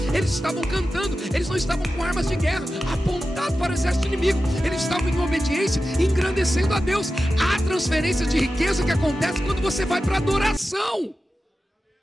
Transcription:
Already playing: sub bass G1, analog synth pad G3 D4 A4 B4
0.09 kalimba D4, mid tom, darbuka tek, cabasa
0.21 sub bass G2, kalimba F4, kick, darbuka dum, cabasa
0.36 cabasa
0.49 kalimba B3, cabasa
0.63 sub bass G1, finger snap, cabasa
0.76 kalimba D4, kick, cabasa
0.91 cabasa
1.03 sub bass G1, kalimba F4, cabasa
1.18 cabasa
1.30 analog synth pad E3 B3 G4 E5, kalimba B3, kick, cabasa
1.45 mid tom, darbuka dum, cabasa
1.58 sub bass E1, cabasa
1.72 kalimba D4, cabasa
1.85 kalimba E4, finger snap, kick, cabasa
2.00 sub bass E1, cabasa
2.12 kalimba B3, cabasa
2.27 mid tom, darbuka ka, darbuka tek, cabasa
2.39 sub bass E2, kalimba D4, kick, cabasa
2.54 darbuka ka, cabasa
2.67 kalimba E4, cabasa
2.81 sub bass E1, kalimba D4, finger snap, darbuka dum, cabasa
2.94 kalimba G4, kick, cabasa
3.09 cabasa
3.21 sub bass E1, kalimba D5, darbuka tek, cabasa
3.36 kalimba G4, cabasa
3.48 analog synth pad C3 G3 D4, cello C4, kalimba E4, kick, cabasa
3.63 mid tom, cabasa
3.76 sub bass C2, kalimba B3, cabasa
3.91 cabasa
4.03 kalimba G4, finger snap, kick, cabasa
4.18 sub bass C2, cabasa
4.30 kalimba E4, cabasa
4.44 mid tom, darbuka tek, cabasa
4.57 sub bass G1, kalimba B3, cello E4, kick, darbuka dum, cabasa
4.73 cabasa
4.85 cabasa
4.99 sub bass C2, kalimba C4, finger snap, cabasa
5.12 cello D4, kalimba E4, kick, cabasa
5.27 cabasa
5.39 sub bass C2, kalimba B3, cabasa
5.55 cabasa
5.67 analog synth pad D3 A3 F4, cello C4, kalimba A4, kick, cabasa
5.81 darbuka dum, cabasa
5.94 sub bass D2, kalimba F4, cabasa
6.09 cabasa
6.21 cello B3, kalimba C4, finger snap, kick, cabasa
6.36 sub bass D2, cabasa
6.49 cabasa
6.63 kalimba D4, mid tom, darbuka ka, darbuka tek, cabasa
6.76 sub bass D1, cello A3, kalimba F4, kick, cabasa
6.91 darbuka ka, cabasa
7.03 kalimba C4, cabasa
7.17 sub bass D2, finger snap, darbuka dum, cabasa
7.31 kalimba A4, kick, cabasa
7.45 cabasa
7.58 sub bass D2, kalimba F4, darbuka tek, cabasa
7.73 cabasa
7.85 analog synth pad G3 D4 A4 B4, kalimba B3, cello B3, kick, cabasa
8.00 mid tom, cabasa
8.12 sub bass G1, cabasa
8.27 kalimba D4, cabasa
8.39 finger snap, kick, cabasa
8.54 sub bass G1, cabasa
8.67 kalimba B3, cabasa
8.81 mid tom, darbuka tek, cabasa
8.93 sub bass G2, cello D4, kalimba G4, kick, darbuka dum, cabasa
9.09 cabasa
9.21 kalimba F4, cabasa
9.36 sub bass G1, finger snap, cabasa
9.48 kalimba B3, cello B3, kick, cabasa
9.56 cello C4
9.64 cello B3, cabasa
9.76 sub bass G1, cabasa
9.90 kalimba D4, cabasa
10.03 analog synth pad E3 B3 E4 G4, cello D4, kalimba E4, kick, cabasa
10.18 mid tom, darbuka dum, cabasa
10.30 sub bass E1, kalimba B3, cabasa
10.45 darbuka tek, cabasa

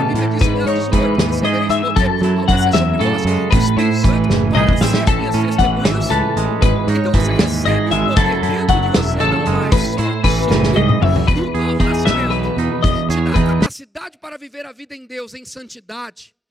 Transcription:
Already playing: clean electric guitar A2 B2 E3 C#4 A4
0.14 picked electric bass A2, closed hi-hat
0.18 clean electric guitar A2
0.41 picked electric bass G#2, clean electric guitar G#2 B4, kick, closed hi-hat
0.65 picked electric bass G#2, clean electric guitar D#4 C#5, closed hi-hat
0.92 picked electric bass G#2, clean electric guitar E3 B4, kick, closed hi-hat
1.17 picked electric bass D#2, snare, closed hi-hat
1.42 picked electric bass G#2, clean electric guitar G#2 G#4 D#5, closed hi-hat
1.70 picked electric bass G#2, clean electric guitar E5, closed hi-hat
1.96 picked electric bass F#2, clean electric guitar F#2 A4, kick, closed hi-hat
2.21 picked electric bass F#3, clean electric guitar E4, closed hi-hat
2.48 picked electric bass F#2, clean electric guitar F#3 F#5, kick, closed hi-hat
2.73 picked electric bass E2, clean electric guitar E5, snare, closed hi-hat
2.99 picked electric bass A2, clean electric guitar C#3 A4, closed hi-hat
3.25 picked electric bass F#2, clean electric guitar G#3, closed hi-hat
3.51 picked electric bass A1, clean electric guitar A2 B4, kick, closed hi-hat
3.77 picked electric bass A2, clean electric guitar E4 C5, closed hi-hat
4.03 picked electric bass A1, clean electric guitar E3 B4, kick, closed hi-hat
4.29 picked electric bass F#1, snare
4.55 picked electric bass C2, clean electric guitar E3 G#4 D#5, mid tom
4.69 kick
4.81 picked electric bass A1, clean electric guitar C4 E5, snare
4.94 snare
5.07 picked electric bass A1, clean electric guitar A2 A4, kick, closed hi-hat
5.33 picked electric bass A2, clean electric guitar C#4, closed hi-hat
5.58 picked electric bass A1, clean electric guitar E3 F#5, kick, closed hi-hat
5.85 picked electric bass G#1, clean electric guitar E5, snare, closed hi-hat
6.10 picked electric bass C#2, clean electric guitar E3 A4 B4, closed hi-hat
6.37 picked electric bass A1, clean electric guitar G#3, closed hi-hat
6.61 picked electric bass G#1, clean electric guitar G#2 B4, kick, closed hi-hat
6.87 picked electric bass G#2, clean electric guitar D#4 C#5, closed hi-hat
7.14 picked electric bass G#1, clean electric guitar E3 B4, kick, closed hi-hat
7.39 picked electric bass D#2, snare, closed hi-hat
7.66 picked electric bass G#1, clean electric guitar G#2 G#4 D#5, closed hi-hat
7.91 picked electric bass G#1, clean electric guitar G#3 E5, closed hi-hat
8.16 picked electric bass F#1, clean electric guitar F#2 F#3 E4 A4, kick, closed hi-hat
8.43 picked electric bass F#2, clean electric guitar E4, closed hi-hat
8.69 picked electric bass F#1, clean electric guitar F#3 F#5, kick, closed hi-hat
8.94 picked electric bass E1, clean electric guitar E5, snare, closed hi-hat
9.19 picked electric bass A1, clean electric guitar C#3 A4, closed hi-hat
9.46 picked electric bass F#1, clean electric guitar G#3, closed hi-hat
9.72 picked electric bass A1, clean electric guitar A2 B4, kick, closed hi-hat
9.97 picked electric bass A2, clean electric guitar E4 C5, closed hi-hat
10.24 picked electric bass A1, clean electric guitar E3 B4, kick, closed hi-hat
10.50 picked electric bass F#1, clean electric guitar A2, snare
10.63 snare
10.76 picked electric bass C2, clean electric guitar G#2 D#5, high tom
10.89 mid tom
11.01 picked electric bass F#1, clean electric guitar F#2 E5, mid tom
11.16 floor tom
11.28 picked electric bass E1, clean electric guitar E2 B4, kick, closed hi-hat
11.54 picked electric bass E2, clean electric guitar G#4, closed hi-hat
11.80 picked electric bass E2, clean electric guitar E3 D#4 G#4, kick, closed hi-hat
12.05 picked electric bass B1, clean electric guitar B4 E5, snare, closed hi-hat
12.30 clean electric guitar B2 B4, closed hi-hat
12.57 picked electric bass E2, clean electric guitar D#4, closed hi-hat
12.83 picked electric bass E1, clean electric guitar E2 D#5, kick, closed hi-hat
13.09 picked electric bass E2, clean electric guitar G#4 C#5, closed hi-hat
13.34 picked electric bass E2, clean electric guitar E3 D#4 B4, kick, closed hi-hat
13.60 picked electric bass B1, clean electric guitar B4, snare, closed hi-hat

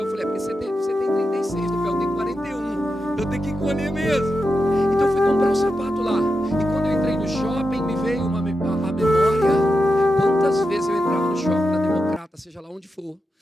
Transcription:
Already playing: grand piano G2 G3 B3 D4 E4, alto flute A4
0.22 grand piano G3 B3 D4 E4
0.67 alto flute G4
1.07 grand piano G3 B3 D4 E4
1.49 grand piano A#1, alto flute F4
1.93 grand piano G3 C4 D4
2.35 alto flute D4
2.76 grand piano G3 C4 D4
3.18 grand piano G1
3.60 grand piano G3 B3 D4 E4
4.03 grand piano F1, alto flute A4
4.43 grand piano A3 C4 D4 F4, alto flute G4
5.27 grand piano A3 C4 D4 F4
5.69 alto flute F4
6.09 grand piano A3 C4 D4 F4
6.50 grand piano G#1, alto flute D#4
6.92 grand piano F3 A#3 C4 D#4
7.35 alto flute C4
7.77 grand piano F3 A#3 C4 D#4
8.18 grand piano F2
8.60 grand piano F3 A3 C4 D4
9.00 grand piano D#2, alto flute A4
9.42 grand piano F3 A#3 C4 D#4, alto flute G4
10.25 grand piano F3 A#3 C4 D#4
10.63 alto flute F4
11.05 grand piano F3 A#3 C4 D#4
11.43 grand piano F#2, alto flute D#4
11.88 grand piano F#3 G#3 A#3 C#4

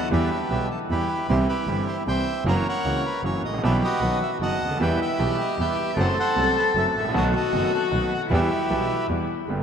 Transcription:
Already playing: cello B3
0.11 double bass E2, grand piano E2 E3 G3 B3 G4, bandoneon G4 B4 E5
0.31 bandoneon E5
0.50 double bass B1, grand piano B1 B2 E3 G3 B3 G4, bandoneon E5
0.71 bandoneon A4
0.90 double bass E2, grand piano E2 E3 G3 B3 G4, bandoneon E4 G4 B4
1.29 double bass C2, grand piano C2 C3 E3 G3 C4 G4, bandoneon E4 G4 C5
1.48 bandoneon E4 G4 B4
1.67 double bass G1, grand piano G1 G2 E3 G3 C4 G4
1.88 bandoneon C5
2.06 double bass C2, grand piano C2 C3 E3 G3 C4 G4, bandoneon C5 E5 G5
2.45 double bass F#1, grand piano F#2 E3 F#3 A#3 C#4 F#4, bandoneon A#4 C#5 F#5
2.69 bandoneon A#4 C#5 F#5
2.84 double bass C#2, grand piano C#2 C#3 E3 A#3 C#4 F#4
3.06 bandoneon B4
3.23 double bass F#1, grand piano F#2 E3 F#3 A#3 C#4 F#4, bandoneon C#5
3.43 double bass A1, bandoneon D#5
3.48 grand piano G#1
3.54 grand piano A1
3.58 grand piano A#1, double bass B1
3.63 grand piano B1 B2 E3 G3 B3 G4, bandoneon G4 B4 E5
3.84 bandoneon F#4 B4 D#5
4.01 double bass B1, grand piano B1 B2 D#3 F#3 B3 F#4
4.22 bandoneon E5
4.40 double bass F#1, grand piano F#1 F#2 D#3 F#3 B3 F#4, bandoneon D#5 F#5 A5
4.60 double bass D2
4.65 grand piano C#2
4.70 grand piano D2
4.75 grand piano D#2, double bass E2
4.80 grand piano E2 E3 G3 B3 G4, cello E4, bandoneon B4 E5 G5
5.02 bandoneon B4 E5 G5
5.19 double bass B1, grand piano B1 B2 E3 G3 B3 G4, cello G4
5.41 bandoneon D#5
5.59 double bass E2, grand piano E2 E3 G3 B3 G4, bandoneon B4 E5 G5
5.97 double bass F#1, grand piano F#2 F#3 A3 C4 A4, cello A4, bandoneon A4 C5 F#5
6.20 bandoneon A4 C5 F#5
6.36 grand piano C2 C3 F#3 A3 C4 A4, double bass C2
6.59 bandoneon B4
6.75 double bass F#1, grand piano F#2 F#3 A3 C4 A4, bandoneon E5
6.95 double bass A1, bandoneon E5
7.00 grand piano G#1
7.04 grand piano A1
7.09 grand piano A#1
7.14 double bass B1, grand piano B1 B2 D#3 A3 B3 F#4, cello F#4, bandoneon F#4 A4 D#5
7.36 bandoneon F#4 A4 D#5
7.53 grand piano F#1 F#2 D#3 A3 B3 F#4, double bass F#1
7.75 bandoneon A4
7.91 grand piano B1 B2 D#3 A3 B3 F#4, double bass B1, bandoneon B4
8.14 bandoneon F#5
8.30 double bass E2, grand piano E2 E3 G3 B3 G4, cello E4, bandoneon G4 B4
8.34 bandoneon E5
8.70 double bass B1, grand piano B1 B2 E3 G3 B3 G4
9.08 double bass E2, grand piano E2 E3 G3 B3 G4
9.48 double bass G1, grand piano G1 G2 D3 G3 B3 G4

